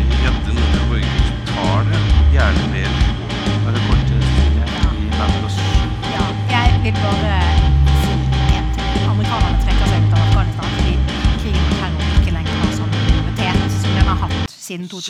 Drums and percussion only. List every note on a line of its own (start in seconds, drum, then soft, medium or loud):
0.12 snare soft
0.12 ride medium
0.28 kick loud
0.28 ride medium
0.58 snare soft
0.58 ride medium
0.74 snare loud
0.74 ride medium
1.03 snare soft
1.03 ride medium
1.19 kick loud
1.19 ride medium
1.49 snare soft
1.49 ride medium
1.64 snare loud
1.64 ride medium
1.94 snare soft
1.94 ride medium
2.10 kick medium
2.10 ride medium
2.39 snare soft
2.39 ride medium
2.56 snare loud
2.56 ride medium
2.85 snare soft
2.85 ride medium
3.01 kick loud
3.01 snare soft
3.01 ride medium
3.30 snare soft
3.30 ride medium
3.46 snare loud
3.46 ride medium
3.76 snare soft
3.76 ride medium
3.92 kick loud
3.92 ride medium
4.22 snare soft
4.22 ride medium
4.38 snare loud
4.38 ride medium
4.67 snare soft
4.67 ride medium
4.83 kick loud
4.83 ride medium
5.13 snare soft
5.13 ride medium
5.29 snare loud
5.29 ride medium
5.58 snare soft
5.58 ride medium
5.74 kick loud
5.74 ride medium
6.04 snare soft
6.04 ride medium
6.19 snare loud
6.19 ride medium
6.50 snare soft
6.50 ride medium
6.66 kick loud
6.66 snare soft
6.66 ride medium
6.96 snare soft
6.96 ride medium
7.12 snare loud
7.12 ride medium
7.41 snare soft
7.41 ride medium
7.58 kick loud
7.58 ride medium
7.88 snare soft
7.88 ride medium
8.03 snare loud
8.03 ride medium
8.33 snare soft
8.33 ride medium
8.49 kick loud
8.49 ride medium
8.79 snare soft
8.79 ride medium
8.95 snare loud
8.95 ride medium
9.25 snare soft
9.25 ride medium
9.40 kick loud
9.40 ride medium
9.70 snare soft
9.70 ride medium
9.86 snare loud
9.86 ride medium
10.16 snare soft
10.16 ride medium
10.32 kick loud
10.32 ride medium
10.63 snare soft
10.63 ride medium
10.79 snare loud
10.79 ride medium
11.09 snare soft
11.09 ride medium
11.24 kick loud
11.24 ride medium
11.55 snare soft
11.55 ride medium
11.71 snare loud
11.71 ride medium
12.01 snare soft
12.01 ride medium
12.17 kick loud
12.17 snare soft
12.17 ride medium
12.47 snare soft
12.47 ride soft
12.63 snare loud
12.63 ride medium
12.93 snare soft
12.93 ride medium
13.09 kick loud
13.09 ride medium
13.39 snare soft
13.39 ride medium
13.54 snare loud
13.54 ride medium
13.85 snare soft
13.85 ride medium
14.00 kick loud
14.00 snare soft
14.00 ride medium
14.30 snare soft
14.30 ride medium